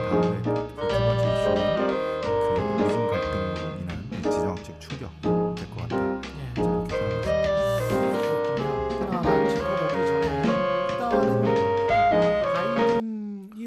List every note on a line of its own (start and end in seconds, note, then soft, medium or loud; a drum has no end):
0.00 0.21 D#2 medium
0.00 0.40 D#3 medium
0.00 0.42 C5 medium
0.11 0.22 F3 medium
0.11 0.22 A#3 medium
0.11 0.23 D#4 medium
0.11 0.23 G#4 medium
0.23 0.54 A#1 medium
0.23 hi-hat pedal soft
0.23 ride medium
0.44 0.56 A#3 medium
0.44 0.56 D#4 medium
0.44 0.56 G#4 medium
0.44 0.57 D5 medium
0.44 ride soft
0.56 0.87 C2 medium
0.56 ride soft
0.77 0.89 D3 medium
0.77 0.91 A#4 medium
0.89 1.21 A#1 medium
0.89 1.23 G3 medium
0.89 1.26 D5 medium
0.89 cross-stick medium
0.89 hi-hat pedal medium
0.89 ride medium
1.10 ride soft
1.23 1.74 G#1 medium
1.23 1.55 G3 medium
1.23 1.57 D#5 medium
1.23 ride medium
1.44 1.55 G#3 medium
1.44 1.55 D4 medium
1.44 1.56 G4 medium
1.44 1.56 C5 medium
1.56 1.78 G3 medium
1.56 1.82 D#5 medium
1.56 hi-hat pedal soft
1.56 ride medium
1.77 1.87 F3 medium
1.77 1.88 G3 medium
1.77 1.89 C4 soft
1.77 1.89 F4 medium
1.77 1.89 A#4 medium
1.77 1.91 D5 medium
1.77 muted upright bass stroke soft
1.77 ride soft
1.88 2.21 D#2 medium
1.88 2.24 D#3 medium
1.88 ride medium
1.92 2.27 C5 medium
2.22 2.55 G1 medium
2.22 2.59 D3 medium
2.22 2.60 A#4 medium
2.22 cross-stick medium
2.22 hi-hat pedal soft
2.22 ride medium
2.56 3.20 G#2 medium
2.56 2.92 C3 medium
2.56 2.95 G#4 medium
2.56 ride medium
2.77 2.89 A#3 medium
2.77 2.89 D#4 medium
2.77 2.89 G#4 medium
2.77 2.90 D5 medium
2.77 snare soft
2.89 3.11 D3 medium
2.89 hi-hat pedal soft
2.89 ride medium
2.93 3.13 A#4 medium
3.11 3.74 D#3 medium
3.11 3.75 C5 medium
3.22 3.87 D#2 medium
3.22 ride medium
3.56 cross-stick medium
3.56 hi-hat pedal soft
3.56 ride medium
3.89 4.54 G#1 medium
3.89 ride medium
4.11 snare soft
4.23 4.43 A#3 medium
4.23 4.43 D#4 medium
4.23 4.43 G#4 medium
4.23 4.44 D5 medium
4.23 hi-hat pedal soft
4.23 ride medium
4.57 5.20 D#2 medium
4.57 ride soft
4.90 cross-stick medium
4.90 hi-hat pedal soft
4.90 ride medium
5.23 5.65 G#1 medium
5.23 5.43 F3 medium
5.23 5.43 A#3 medium
5.23 5.43 D#4 soft
5.23 5.44 G#4 medium
5.23 ride soft
5.57 hi-hat pedal medium
5.57 ride medium
5.68 5.79 A#1 medium
5.78 5.90 G1 medium
5.78 ride soft
5.90 6.54 C2 medium
5.90 6.10 G3 medium
5.90 6.10 C4 medium
5.90 6.10 F4 medium
5.90 6.10 A#4 medium
5.90 ride medium
6.23 cross-stick medium
6.23 hi-hat pedal medium
6.23 ride medium
6.56 6.98 G#1 medium
6.56 6.76 F3 medium
6.56 6.76 A#3 soft
6.56 6.76 D#4 soft
6.56 6.76 G#4 medium
6.56 ride medium
6.89 7.25 D#3 medium
6.89 7.28 C5 medium
6.89 hi-hat pedal soft
6.89 ride medium
7.01 7.11 A#1 medium
7.11 7.23 A1 medium
7.11 ride soft
7.23 7.54 D#2 medium
7.23 7.46 G3 medium
7.23 7.48 D#5 medium
7.23 ride medium
7.44 7.80 G3 medium
7.44 7.81 D5 medium
7.44 kick medium
7.44 ride medium
7.57 7.88 A#1 medium
7.57 hi-hat pedal soft
7.78 8.12 D#3 medium
7.78 8.12 C5 medium
7.78 ride soft
7.89 8.53 G#1 medium
7.89 8.09 G3 medium
7.89 8.10 C4 medium
7.89 8.10 F4 medium
7.89 8.10 A#4 medium
7.89 ride medium
8.01 snare soft
8.12 8.54 D3 medium
8.12 8.55 A#4 medium
8.12 snare soft
8.23 hi-hat pedal soft
8.23 ride medium
8.44 ride soft
8.56 9.07 C2 medium
8.56 9.08 C3 medium
8.56 9.09 G#4 medium
8.56 snare soft
8.56 ride medium
8.78 kick soft
8.89 hi-hat pedal medium
8.89 high tom soft
9.01 high tom medium
9.11 muted upright bass stroke soft
9.11 high tom medium
9.23 9.55 C#2 medium
9.23 9.60 C#3 medium
9.23 9.43 D#3 medium
9.23 9.43 G#3 medium
9.23 9.43 C#4 medium
9.23 9.43 G4 medium
9.23 9.62 A#4 medium
9.23 kick medium
9.23 crash medium
9.44 snare soft
9.56 9.89 D#2 medium
9.56 9.94 F3 medium
9.56 hi-hat pedal medium
9.56 ride medium
9.60 9.96 C#5 medium
9.77 ride soft
9.89 10.22 F2 medium
9.89 10.25 C#3 medium
9.89 ride medium
9.95 10.29 A#4 medium
10.22 10.55 D#2 medium
10.22 10.45 C#3 medium
10.22 hi-hat pedal medium
10.22 ride medium
10.28 10.46 G#4 medium
10.43 11.08 F3 medium
10.43 snare medium
10.43 ride medium
10.49 11.09 C#5 medium
10.56 10.89 C#2 medium
10.89 11.22 C2 medium
10.89 hi-hat pedal soft
10.89 ride medium
11.10 11.54 G#3 medium
11.10 11.54 C#4 medium
11.10 11.54 G4 medium
11.10 11.55 C5 medium
11.10 ride soft
11.22 11.42 A#1 medium
11.22 ride medium
11.42 11.85 C#3 medium
11.42 11.87 A#4 medium
11.42 muted upright bass stroke soft
11.42 snare soft
11.56 11.88 G1 medium
11.56 hi-hat pedal medium
11.56 ride medium
11.77 ride soft
11.88 12.22 G#1 medium
11.88 12.10 G#3 medium
11.88 12.13 F5 loud
11.88 ride medium
12.10 12.22 F3 medium
12.10 12.43 G#3 medium
12.10 12.22 A#3 medium
12.10 12.22 D#4 medium
12.10 12.22 G#4 medium
12.10 12.46 D#5 loud
12.22 12.43 C2 medium
12.22 hi-hat pedal medium
12.22 ride medium
12.42 12.53 F3 medium
12.42 12.56 C#5 medium
12.42 muted upright bass stroke soft
12.42 ride soft
12.54 12.88 C#2 medium
12.54 12.75 F3 medium
12.54 12.76 C#5 medium
12.54 ride medium
12.76 13.00 C#3 medium
12.76 13.00 A#4 medium
12.76 snare medium
12.89 13.00 D#2 medium
12.89 hi-hat pedal medium
12.89 ride medium